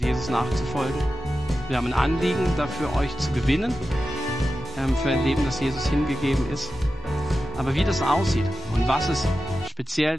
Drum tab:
CC |----------------|----------------|x---------------|----------------|
HH |x-o-x-o-x-o-x-o-|x-o-x-o---------|--o-x-o-x-o-x-o-|x-o-x-o-x-o-x-o-|
SD |----o-------o---|----o---o-ooo-oo|----o-------o-o-|----o-------o---|
BD |o---o---o---o---|o---o---o---o---|o---o---o---o---|o---o---o---o---|

CC |----------------|
HH |x-o-x-o-x-o-x-o-|
SD |----o-------o-o-|
BD |o---o---o---o---|